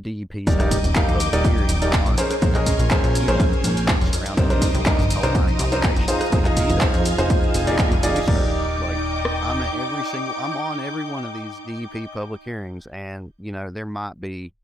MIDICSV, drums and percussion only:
0, 0, Header, 1, 2, 480
1, 0, Start_track
1, 0, Key_signature, -3, "major"
1, 0, Tempo, 487805
1, 463, Time_signature, 4, 2, 24, 8
1, 14053, End_track
2, 0, Start_track
2, 0, Title_t, "Drums"
2, 463, Note_on_c, 9, 36, 118
2, 463, Note_on_c, 9, 51, 56
2, 465, Note_on_c, 9, 82, 44
2, 561, Note_off_c, 9, 36, 0
2, 562, Note_off_c, 9, 51, 0
2, 563, Note_off_c, 9, 82, 0
2, 589, Note_on_c, 9, 37, 59
2, 589, Note_on_c, 9, 42, 56
2, 590, Note_on_c, 9, 82, 22
2, 687, Note_off_c, 9, 37, 0
2, 687, Note_off_c, 9, 42, 0
2, 688, Note_off_c, 9, 82, 0
2, 703, Note_on_c, 9, 36, 61
2, 703, Note_on_c, 9, 46, 113
2, 703, Note_on_c, 9, 51, 79
2, 704, Note_on_c, 9, 82, 82
2, 801, Note_off_c, 9, 36, 0
2, 801, Note_off_c, 9, 46, 0
2, 801, Note_off_c, 9, 51, 0
2, 802, Note_off_c, 9, 82, 0
2, 829, Note_on_c, 9, 42, 69
2, 830, Note_on_c, 9, 82, 33
2, 927, Note_off_c, 9, 42, 0
2, 928, Note_off_c, 9, 82, 0
2, 940, Note_on_c, 9, 39, 127
2, 942, Note_on_c, 9, 51, 56
2, 943, Note_on_c, 9, 36, 123
2, 943, Note_on_c, 9, 82, 46
2, 1038, Note_off_c, 9, 39, 0
2, 1040, Note_off_c, 9, 51, 0
2, 1041, Note_off_c, 9, 36, 0
2, 1041, Note_off_c, 9, 82, 0
2, 1068, Note_on_c, 9, 42, 39
2, 1069, Note_on_c, 9, 82, 22
2, 1167, Note_off_c, 9, 42, 0
2, 1168, Note_off_c, 9, 82, 0
2, 1183, Note_on_c, 9, 46, 106
2, 1183, Note_on_c, 9, 51, 76
2, 1184, Note_on_c, 9, 82, 81
2, 1281, Note_off_c, 9, 46, 0
2, 1281, Note_off_c, 9, 51, 0
2, 1282, Note_off_c, 9, 82, 0
2, 1309, Note_on_c, 9, 37, 59
2, 1309, Note_on_c, 9, 42, 72
2, 1310, Note_on_c, 9, 82, 34
2, 1408, Note_off_c, 9, 37, 0
2, 1408, Note_off_c, 9, 42, 0
2, 1409, Note_off_c, 9, 82, 0
2, 1422, Note_on_c, 9, 51, 52
2, 1423, Note_on_c, 9, 36, 119
2, 1423, Note_on_c, 9, 82, 45
2, 1520, Note_off_c, 9, 51, 0
2, 1521, Note_off_c, 9, 36, 0
2, 1521, Note_off_c, 9, 82, 0
2, 1550, Note_on_c, 9, 82, 23
2, 1648, Note_off_c, 9, 82, 0
2, 1662, Note_on_c, 9, 46, 107
2, 1662, Note_on_c, 9, 51, 78
2, 1663, Note_on_c, 9, 82, 82
2, 1760, Note_off_c, 9, 46, 0
2, 1760, Note_off_c, 9, 51, 0
2, 1761, Note_off_c, 9, 82, 0
2, 1788, Note_on_c, 9, 42, 71
2, 1790, Note_on_c, 9, 82, 35
2, 1887, Note_off_c, 9, 42, 0
2, 1888, Note_off_c, 9, 82, 0
2, 1900, Note_on_c, 9, 39, 124
2, 1902, Note_on_c, 9, 51, 55
2, 1903, Note_on_c, 9, 36, 121
2, 1903, Note_on_c, 9, 82, 45
2, 1999, Note_off_c, 9, 39, 0
2, 2000, Note_off_c, 9, 51, 0
2, 2001, Note_off_c, 9, 36, 0
2, 2001, Note_off_c, 9, 82, 0
2, 2029, Note_on_c, 9, 42, 57
2, 2030, Note_on_c, 9, 82, 23
2, 2127, Note_off_c, 9, 42, 0
2, 2128, Note_off_c, 9, 82, 0
2, 2142, Note_on_c, 9, 46, 106
2, 2142, Note_on_c, 9, 51, 73
2, 2143, Note_on_c, 9, 82, 80
2, 2240, Note_off_c, 9, 46, 0
2, 2240, Note_off_c, 9, 51, 0
2, 2241, Note_off_c, 9, 82, 0
2, 2269, Note_on_c, 9, 37, 62
2, 2269, Note_on_c, 9, 42, 69
2, 2269, Note_on_c, 9, 82, 35
2, 2367, Note_off_c, 9, 37, 0
2, 2367, Note_off_c, 9, 42, 0
2, 2368, Note_off_c, 9, 82, 0
2, 2382, Note_on_c, 9, 51, 54
2, 2383, Note_on_c, 9, 36, 121
2, 2383, Note_on_c, 9, 82, 44
2, 2480, Note_off_c, 9, 51, 0
2, 2481, Note_off_c, 9, 36, 0
2, 2481, Note_off_c, 9, 82, 0
2, 2507, Note_on_c, 9, 39, 39
2, 2509, Note_on_c, 9, 37, 64
2, 2509, Note_on_c, 9, 42, 54
2, 2510, Note_on_c, 9, 82, 22
2, 2605, Note_off_c, 9, 39, 0
2, 2607, Note_off_c, 9, 37, 0
2, 2607, Note_off_c, 9, 42, 0
2, 2608, Note_off_c, 9, 82, 0
2, 2622, Note_on_c, 9, 46, 113
2, 2622, Note_on_c, 9, 51, 78
2, 2623, Note_on_c, 9, 36, 67
2, 2623, Note_on_c, 9, 82, 81
2, 2721, Note_off_c, 9, 36, 0
2, 2721, Note_off_c, 9, 46, 0
2, 2721, Note_off_c, 9, 51, 0
2, 2722, Note_off_c, 9, 82, 0
2, 2749, Note_on_c, 9, 42, 68
2, 2750, Note_on_c, 9, 82, 33
2, 2848, Note_off_c, 9, 42, 0
2, 2849, Note_off_c, 9, 82, 0
2, 2861, Note_on_c, 9, 39, 126
2, 2863, Note_on_c, 9, 36, 126
2, 2863, Note_on_c, 9, 51, 53
2, 2864, Note_on_c, 9, 82, 45
2, 2959, Note_off_c, 9, 39, 0
2, 2961, Note_off_c, 9, 36, 0
2, 2961, Note_off_c, 9, 51, 0
2, 2962, Note_off_c, 9, 82, 0
2, 2990, Note_on_c, 9, 46, 61
2, 2991, Note_on_c, 9, 82, 21
2, 3089, Note_off_c, 9, 46, 0
2, 3090, Note_off_c, 9, 82, 0
2, 3103, Note_on_c, 9, 46, 110
2, 3103, Note_on_c, 9, 51, 73
2, 3104, Note_on_c, 9, 82, 77
2, 3202, Note_off_c, 9, 46, 0
2, 3202, Note_off_c, 9, 51, 0
2, 3203, Note_off_c, 9, 82, 0
2, 3229, Note_on_c, 9, 37, 60
2, 3229, Note_on_c, 9, 42, 66
2, 3230, Note_on_c, 9, 82, 33
2, 3327, Note_off_c, 9, 37, 0
2, 3327, Note_off_c, 9, 42, 0
2, 3328, Note_off_c, 9, 82, 0
2, 3343, Note_on_c, 9, 36, 122
2, 3343, Note_on_c, 9, 51, 52
2, 3345, Note_on_c, 9, 82, 43
2, 3442, Note_off_c, 9, 36, 0
2, 3442, Note_off_c, 9, 51, 0
2, 3443, Note_off_c, 9, 82, 0
2, 3471, Note_on_c, 9, 82, 22
2, 3569, Note_off_c, 9, 82, 0
2, 3584, Note_on_c, 9, 46, 115
2, 3584, Note_on_c, 9, 51, 78
2, 3585, Note_on_c, 9, 82, 77
2, 3682, Note_off_c, 9, 46, 0
2, 3682, Note_off_c, 9, 51, 0
2, 3683, Note_off_c, 9, 82, 0
2, 3711, Note_on_c, 9, 42, 65
2, 3712, Note_on_c, 9, 82, 33
2, 3809, Note_off_c, 9, 42, 0
2, 3810, Note_off_c, 9, 82, 0
2, 3822, Note_on_c, 9, 39, 127
2, 3823, Note_on_c, 9, 36, 127
2, 3824, Note_on_c, 9, 51, 52
2, 3825, Note_on_c, 9, 82, 43
2, 3921, Note_off_c, 9, 39, 0
2, 3922, Note_off_c, 9, 36, 0
2, 3922, Note_off_c, 9, 51, 0
2, 3923, Note_off_c, 9, 82, 0
2, 3950, Note_on_c, 9, 42, 53
2, 3951, Note_on_c, 9, 82, 21
2, 4048, Note_off_c, 9, 42, 0
2, 4049, Note_off_c, 9, 82, 0
2, 4064, Note_on_c, 9, 46, 113
2, 4064, Note_on_c, 9, 51, 77
2, 4065, Note_on_c, 9, 82, 78
2, 4162, Note_off_c, 9, 46, 0
2, 4162, Note_off_c, 9, 51, 0
2, 4163, Note_off_c, 9, 82, 0
2, 4191, Note_on_c, 9, 42, 72
2, 4192, Note_on_c, 9, 82, 34
2, 4289, Note_off_c, 9, 42, 0
2, 4290, Note_off_c, 9, 82, 0
2, 4303, Note_on_c, 9, 36, 123
2, 4304, Note_on_c, 9, 51, 57
2, 4305, Note_on_c, 9, 82, 43
2, 4402, Note_off_c, 9, 36, 0
2, 4403, Note_off_c, 9, 51, 0
2, 4404, Note_off_c, 9, 82, 0
2, 4430, Note_on_c, 9, 37, 65
2, 4430, Note_on_c, 9, 42, 53
2, 4431, Note_on_c, 9, 82, 22
2, 4529, Note_off_c, 9, 37, 0
2, 4529, Note_off_c, 9, 42, 0
2, 4530, Note_off_c, 9, 82, 0
2, 4543, Note_on_c, 9, 36, 67
2, 4544, Note_on_c, 9, 46, 114
2, 4544, Note_on_c, 9, 51, 80
2, 4545, Note_on_c, 9, 82, 81
2, 4642, Note_off_c, 9, 36, 0
2, 4643, Note_off_c, 9, 46, 0
2, 4643, Note_off_c, 9, 51, 0
2, 4643, Note_off_c, 9, 82, 0
2, 4670, Note_on_c, 9, 42, 67
2, 4671, Note_on_c, 9, 82, 32
2, 4768, Note_off_c, 9, 42, 0
2, 4769, Note_off_c, 9, 82, 0
2, 4781, Note_on_c, 9, 39, 127
2, 4783, Note_on_c, 9, 51, 56
2, 4784, Note_on_c, 9, 36, 124
2, 4784, Note_on_c, 9, 82, 45
2, 4880, Note_off_c, 9, 39, 0
2, 4882, Note_off_c, 9, 36, 0
2, 4882, Note_off_c, 9, 51, 0
2, 4883, Note_off_c, 9, 82, 0
2, 4910, Note_on_c, 9, 42, 34
2, 4911, Note_on_c, 9, 82, 22
2, 5008, Note_off_c, 9, 42, 0
2, 5009, Note_off_c, 9, 82, 0
2, 5023, Note_on_c, 9, 46, 116
2, 5023, Note_on_c, 9, 51, 76
2, 5024, Note_on_c, 9, 82, 74
2, 5122, Note_off_c, 9, 46, 0
2, 5122, Note_off_c, 9, 51, 0
2, 5123, Note_off_c, 9, 82, 0
2, 5150, Note_on_c, 9, 37, 65
2, 5150, Note_on_c, 9, 42, 64
2, 5151, Note_on_c, 9, 82, 32
2, 5248, Note_off_c, 9, 37, 0
2, 5248, Note_off_c, 9, 42, 0
2, 5249, Note_off_c, 9, 82, 0
2, 5264, Note_on_c, 9, 36, 126
2, 5264, Note_on_c, 9, 51, 55
2, 5264, Note_on_c, 9, 82, 42
2, 5362, Note_off_c, 9, 36, 0
2, 5362, Note_off_c, 9, 51, 0
2, 5363, Note_off_c, 9, 82, 0
2, 5390, Note_on_c, 9, 82, 21
2, 5489, Note_off_c, 9, 82, 0
2, 5503, Note_on_c, 9, 46, 114
2, 5503, Note_on_c, 9, 51, 78
2, 5504, Note_on_c, 9, 82, 78
2, 5601, Note_off_c, 9, 46, 0
2, 5601, Note_off_c, 9, 51, 0
2, 5602, Note_off_c, 9, 82, 0
2, 5629, Note_on_c, 9, 42, 66
2, 5630, Note_on_c, 9, 82, 33
2, 5728, Note_off_c, 9, 42, 0
2, 5729, Note_off_c, 9, 82, 0
2, 5741, Note_on_c, 9, 39, 122
2, 5742, Note_on_c, 9, 51, 56
2, 5743, Note_on_c, 9, 82, 43
2, 5744, Note_on_c, 9, 36, 127
2, 5839, Note_off_c, 9, 39, 0
2, 5841, Note_off_c, 9, 51, 0
2, 5842, Note_off_c, 9, 36, 0
2, 5842, Note_off_c, 9, 82, 0
2, 5869, Note_on_c, 9, 42, 52
2, 5870, Note_on_c, 9, 82, 22
2, 5967, Note_off_c, 9, 42, 0
2, 5968, Note_off_c, 9, 82, 0
2, 5982, Note_on_c, 9, 46, 113
2, 5982, Note_on_c, 9, 51, 80
2, 5984, Note_on_c, 9, 82, 77
2, 6081, Note_off_c, 9, 46, 0
2, 6081, Note_off_c, 9, 51, 0
2, 6082, Note_off_c, 9, 82, 0
2, 6109, Note_on_c, 9, 37, 67
2, 6109, Note_on_c, 9, 42, 67
2, 6110, Note_on_c, 9, 82, 34
2, 6207, Note_off_c, 9, 37, 0
2, 6207, Note_off_c, 9, 42, 0
2, 6208, Note_off_c, 9, 82, 0
2, 6222, Note_on_c, 9, 51, 59
2, 6223, Note_on_c, 9, 82, 45
2, 6224, Note_on_c, 9, 36, 124
2, 6320, Note_off_c, 9, 51, 0
2, 6322, Note_off_c, 9, 36, 0
2, 6322, Note_off_c, 9, 82, 0
2, 6347, Note_on_c, 9, 39, 37
2, 6349, Note_on_c, 9, 37, 64
2, 6349, Note_on_c, 9, 42, 51
2, 6350, Note_on_c, 9, 82, 23
2, 6446, Note_off_c, 9, 39, 0
2, 6448, Note_off_c, 9, 37, 0
2, 6448, Note_off_c, 9, 42, 0
2, 6449, Note_off_c, 9, 82, 0
2, 6462, Note_on_c, 9, 46, 111
2, 6462, Note_on_c, 9, 51, 85
2, 6463, Note_on_c, 9, 36, 65
2, 6463, Note_on_c, 9, 82, 78
2, 6561, Note_off_c, 9, 46, 0
2, 6561, Note_off_c, 9, 51, 0
2, 6562, Note_off_c, 9, 36, 0
2, 6562, Note_off_c, 9, 82, 0
2, 6589, Note_on_c, 9, 42, 63
2, 6590, Note_on_c, 9, 82, 32
2, 6687, Note_off_c, 9, 42, 0
2, 6688, Note_off_c, 9, 82, 0
2, 6700, Note_on_c, 9, 39, 119
2, 6702, Note_on_c, 9, 51, 58
2, 6703, Note_on_c, 9, 36, 123
2, 6703, Note_on_c, 9, 82, 44
2, 6799, Note_off_c, 9, 39, 0
2, 6800, Note_off_c, 9, 51, 0
2, 6802, Note_off_c, 9, 36, 0
2, 6802, Note_off_c, 9, 82, 0
2, 6829, Note_on_c, 9, 46, 62
2, 6830, Note_on_c, 9, 82, 22
2, 6927, Note_off_c, 9, 46, 0
2, 6928, Note_off_c, 9, 82, 0
2, 6942, Note_on_c, 9, 46, 110
2, 6942, Note_on_c, 9, 51, 83
2, 6943, Note_on_c, 9, 82, 78
2, 7041, Note_off_c, 9, 46, 0
2, 7041, Note_off_c, 9, 51, 0
2, 7042, Note_off_c, 9, 82, 0
2, 7069, Note_on_c, 9, 37, 68
2, 7069, Note_on_c, 9, 42, 64
2, 7070, Note_on_c, 9, 82, 33
2, 7168, Note_off_c, 9, 37, 0
2, 7168, Note_off_c, 9, 42, 0
2, 7169, Note_off_c, 9, 82, 0
2, 7183, Note_on_c, 9, 36, 123
2, 7183, Note_on_c, 9, 51, 58
2, 7184, Note_on_c, 9, 82, 44
2, 7282, Note_off_c, 9, 36, 0
2, 7282, Note_off_c, 9, 51, 0
2, 7283, Note_off_c, 9, 82, 0
2, 7310, Note_on_c, 9, 82, 22
2, 7408, Note_off_c, 9, 82, 0
2, 7423, Note_on_c, 9, 46, 114
2, 7423, Note_on_c, 9, 51, 85
2, 7424, Note_on_c, 9, 82, 77
2, 7521, Note_off_c, 9, 46, 0
2, 7521, Note_off_c, 9, 51, 0
2, 7523, Note_off_c, 9, 82, 0
2, 7550, Note_on_c, 9, 42, 65
2, 7551, Note_on_c, 9, 82, 33
2, 7648, Note_off_c, 9, 42, 0
2, 7649, Note_off_c, 9, 82, 0
2, 7662, Note_on_c, 9, 39, 122
2, 7663, Note_on_c, 9, 51, 58
2, 7664, Note_on_c, 9, 36, 127
2, 7665, Note_on_c, 9, 82, 45
2, 7760, Note_off_c, 9, 39, 0
2, 7762, Note_off_c, 9, 36, 0
2, 7762, Note_off_c, 9, 51, 0
2, 7763, Note_off_c, 9, 82, 0
2, 7790, Note_on_c, 9, 42, 52
2, 7791, Note_on_c, 9, 82, 23
2, 7888, Note_off_c, 9, 42, 0
2, 7889, Note_off_c, 9, 82, 0
2, 7903, Note_on_c, 9, 46, 115
2, 7903, Note_on_c, 9, 51, 81
2, 7904, Note_on_c, 9, 82, 75
2, 8002, Note_off_c, 9, 46, 0
2, 8002, Note_off_c, 9, 51, 0
2, 8003, Note_off_c, 9, 82, 0
2, 8029, Note_on_c, 9, 42, 66
2, 8031, Note_on_c, 9, 82, 34
2, 8128, Note_off_c, 9, 42, 0
2, 8129, Note_off_c, 9, 82, 0
2, 8144, Note_on_c, 9, 36, 113
2, 8144, Note_on_c, 9, 49, 89
2, 8242, Note_off_c, 9, 36, 0
2, 8242, Note_off_c, 9, 49, 0
2, 9103, Note_on_c, 9, 37, 63
2, 9201, Note_off_c, 9, 37, 0
2, 14053, End_track
0, 0, End_of_file